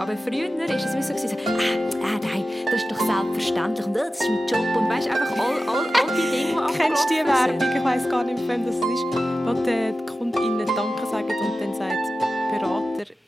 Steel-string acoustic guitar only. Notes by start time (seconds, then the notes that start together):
Already playing: G3 C4 D4 G4
0.34 G3 C4 D4 G4
0.67 C3 E3 G3 C4 D4 G4
1.13 G3 C4 D4 G4
1.46 F3 A3 C4 F4 G4
1.89 C4 F4 G4
2.22 A3 C4 F4 G4
2.99 F3 A3 C4 F4 G4
3.44 C4 F4 G4
4.20 C4 F4 G4
4.54 F3 A3 C4 F4 G4
4.97 C4 F4 G4
5.29 A3 C4 F4 G4
6.08 F3 A3 C4 F4 G4
6.50 C4 F4 G4
7.27 C4 F4 G4
7.59 C3 F3 C4 F4 G4
8.02 C4 F4 G4
8.37 F3 C4 F4 G4
9.12 C3 F3 C4 F4 G4
9.55 C4 F4 G4
10.33 C4 F4 G4
10.67 A3 C4 E4 G4
11.11 C4 E4 G4
11.42 A3 C4 E4 G4
12.20 A3 C4 E4 G4
12.64 C4 E4 G4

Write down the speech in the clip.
Aber früher war es immer so, gewesen, ah, ah, nein, das ist doch selbstverständlich und oh, das ist mein Job und weißt einfach all, all, all die Dinge, die Kennst du die Werbung? Ich weiß gar nicht, wem das ist, wo die KundInnen Danke sagen und dann sagt Berater